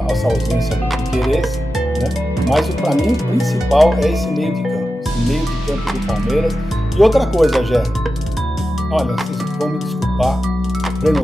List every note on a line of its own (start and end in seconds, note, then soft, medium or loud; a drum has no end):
0.00 0.21 A1 loud
0.00 0.14 E2 medium
0.00 0.14 B2 medium
0.00 0.14 E3 medium
0.00 1.71 E3 medium
0.00 0.14 G3 medium
0.00 0.71 A3 medium
0.00 0.36 B3 loud
0.09 0.35 A2 loud
0.09 1.73 C4 medium
0.09 1.73 A4 medium
0.09 1.73 C5 medium
0.09 0.48 C5 loud
0.09 closed hi-hat medium
0.19 0.29 A2 loud
0.30 0.70 A1 loud
0.30 1.18 C3 medium
0.30 0.69 G5 medium
0.30 closed hi-hat soft
0.35 closed hi-hat medium
0.40 closed hi-hat medium
0.45 closed hi-hat medium
0.50 1.38 E3 medium
0.50 0.80 E5 medium
0.50 closed hi-hat medium
0.71 1.04 A1 loud
0.71 2.16 A3 medium
0.71 1.10 F#5 medium
0.71 closed hi-hat medium
0.82 1.11 F#5 medium
0.92 2.42 C4 medium
0.92 clap loud
0.92 closed hi-hat soft
0.99 1.12 G1 loud
0.99 closed hi-hat medium
1.06 closed hi-hat medium
1.13 1.72 A1 loud
1.13 1.38 A2 medium
1.13 1.32 E5 medium
1.13 1.30 E5 medium
1.13 closed hi-hat medium
1.23 clap medium
1.33 1.80 C3 medium
1.33 1.72 C5 medium
1.33 closed hi-hat medium
1.44 cross-stick loud
1.44 closed hi-hat medium
1.54 1.80 E3 medium
1.54 closed hi-hat medium
1.75 2.34 D2 loud
1.75 2.77 D3 loud
1.75 5.02 F#3 medium
1.75 5.02 D4 medium
1.75 5.02 A4 medium
1.75 5.02 B4 medium
1.75 2.14 B4 loud
1.75 2.14 A5 loud
1.75 closed hi-hat medium
1.95 2.83 F#3 medium
1.95 closed hi-hat medium
2.01 closed hi-hat medium
2.06 closed hi-hat medium
2.11 closed hi-hat medium
2.16 3.19 A3 medium
2.16 2.45 D5 medium
2.16 closed hi-hat medium
2.36 2.76 D2 loud
2.36 2.54 B2 loud
2.36 2.54 D3 loud
2.36 2.54 F#3 loud
2.36 4.23 B3 medium
2.36 closed hi-hat medium
2.42 closed hi-hat medium
2.47 2.76 E5 medium
2.47 closed hi-hat medium
2.52 closed hi-hat medium
2.57 5.37 D4 loud
2.57 clap loud
2.57 closed hi-hat medium
2.64 closed hi-hat medium
2.71 closed hi-hat medium
2.78 2.98 D3 loud
2.78 3.45 D3 medium
2.78 2.95 D5 medium
2.78 closed hi-hat medium
2.85 closed hi-hat medium
2.92 closed hi-hat medium
2.99 3.19 D2 loud
2.99 3.45 F#3 medium
2.99 3.16 D5 medium
2.99 closed hi-hat medium
3.04 closed hi-hat medium
3.09 closed hi-hat medium
3.14 closed hi-hat soft
3.19 3.59 B2 loud
3.19 4.02 A3 medium
3.19 closed hi-hat medium
3.40 3.66 B2 loud
3.40 3.79 B4 medium
3.40 closed hi-hat medium
3.61 4.01 B1 loud
3.61 4.49 D3 medium
3.61 4.00 F#5 medium
3.61 closed hi-hat soft
3.71 closed hi-hat medium
3.81 4.69 F#3 medium
3.81 4.11 D5 medium
3.81 closed hi-hat medium
3.92 cross-stick medium
4.02 4.22 B1 loud
4.02 7.33 A3 medium
4.02 5.02 D5 medium
4.02 closed hi-hat medium
4.12 4.42 E5 medium
4.23 5.89 B3 loud
4.43 4.69 B2 medium
4.43 4.61 D5 medium
4.64 5.11 D3 medium
4.64 5.03 B4 medium
4.85 5.11 F#3 medium
5.05 5.26 E1 loud
5.05 6.08 E2 loud
5.05 5.45 B5 loud
5.05 closed hi-hat medium
5.05 crash medium
5.05 downlifter medium
5.26 6.06 E1 loud
5.26 6.29 B2 medium
5.26 open hi-hat medium
5.47 6.35 E3 medium
5.47 5.76 D6 medium
5.47 closed hi-hat medium
5.68 6.76 G3 medium
5.68 closed hi-hat medium
5.78 6.07 E6 medium
5.88 6.98 B3 loud
5.88 clap loud
5.88 closed hi-hat medium
5.95 closed hi-hat medium
6.02 closed hi-hat medium
6.09 6.69 E1 loud
6.09 6.76 E2 medium
6.09 6.26 D6 medium
6.09 closed hi-hat medium
6.16 closed hi-hat medium
6.19 closed hi-hat soft
6.23 closed hi-hat soft
6.30 6.76 B2 medium
6.30 6.47 E6 medium
6.30 closed hi-hat medium
6.50 6.76 E3 medium
6.50 closed hi-hat medium
6.71 6.91 A1 loud
6.71 6.97 A2 loud
6.71 7.10 C6 loud
6.71 closed hi-hat medium
6.92 7.71 A1 loud
6.92 7.80 C3 medium
6.92 closed hi-hat medium
7.12 8.00 E3 medium
7.12 7.42 E6 medium
7.12 closed hi-hat medium
7.33 8.78 A3 medium
7.33 closed hi-hat medium
7.38 closed hi-hat medium
7.44 7.73 F#6 medium
7.44 closed hi-hat medium
7.49 closed hi-hat medium
7.54 9.04 C4 medium
7.54 clap loud
7.54 closed hi-hat medium
7.75 7.95 A1 loud
7.75 8.00 A2 medium
7.75 7.92 E6 medium
7.75 closed hi-hat soft
7.85 closed hi-hat medium
7.95 8.25 A1 loud
7.95 8.42 C3 medium
7.95 8.34 C6 medium
7.95 closed hi-hat medium
8.06 cross-stick loud
8.16 8.42 E3 medium
8.16 closed hi-hat medium
8.21 closed hi-hat medium
8.26 8.36 A1 loud
8.26 closed hi-hat medium
8.32 closed hi-hat soft
8.37 8.57 D2 loud
8.37 9.39 D3 loud
8.37 8.76 B5 loud
8.37 closed hi-hat medium
8.57 9.07 D2 loud
8.57 9.45 F#3 medium
8.57 open hi-hat medium
8.78 9.81 A3 medium
8.78 9.07 D6 medium
8.78 closed hi-hat medium
8.98 10.85 B3 medium
8.98 closed hi-hat medium
9.09 9.38 E6 medium
9.19 11.21 D4 medium
9.19 clap loud
9.19 closed hi-hat medium
9.26 closed hi-hat medium
9.33 closed hi-hat medium
9.40 10.00 D3 loud
9.40 10.07 D3 medium
9.40 9.57 D6 medium
9.40 closed hi-hat medium
9.47 closed hi-hat medium
9.50 closed hi-hat soft
9.54 closed hi-hat soft
9.61 10.07 F#3 medium
9.61 9.78 D6 medium
9.61 closed hi-hat medium
9.81 10.64 A3 medium
9.81 closed hi-hat medium
10.02 10.22 B1 loud
10.02 10.28 B2 medium
10.02 10.41 B5 medium
10.02 closed hi-hat medium
10.23 11.02 B1 loud
10.23 11.11 D3 medium
10.23 open hi-hat medium
10.43 11.21 F#3 medium
10.43 10.73 D6 medium
10.43 closed hi-hat medium
10.64 11.21 A3 medium
10.64 closed hi-hat soft
10.70 closed hi-hat medium
10.75 11.04 E6 medium
10.75 closed hi-hat medium
10.80 closed hi-hat medium
10.85 11.21 B3 loud
10.85 clap loud
10.85 closed hi-hat medium
10.90 closed hi-hat medium
10.95 closed hi-hat medium
11.01 closed hi-hat soft
11.06 11.21 B1 loud
11.06 11.21 B2 medium
11.06 11.21 D6 medium
11.06 closed hi-hat medium
11.16 clap medium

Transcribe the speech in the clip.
essa ausência do Piqueires, né? Mas para mim o principal é esse meio de campo, esse meio de campo do Palmeiras. E outra coisa, Gé, olha, vocês vão me desculpar, Breno